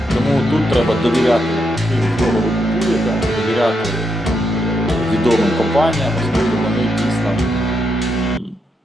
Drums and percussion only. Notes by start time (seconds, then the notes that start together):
0.10 kick, ride
0.73 kick, ride
1.14 ride
1.77 ride
2.00 snare
2.18 kick, snare, ride
2.81 ride
3.22 kick, ride
3.84 ride
4.26 kick, ride
4.89 kick, ride
5.31 ride
5.93 ride
6.16 snare
6.34 kick, snare, ride
6.97 ride
7.38 kick, ride
8.01 ride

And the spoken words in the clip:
Тому тут треба довіряти тим, в кого ви купуєте, довіряти е, відомим компаніям, оскільки вони дійсно. м,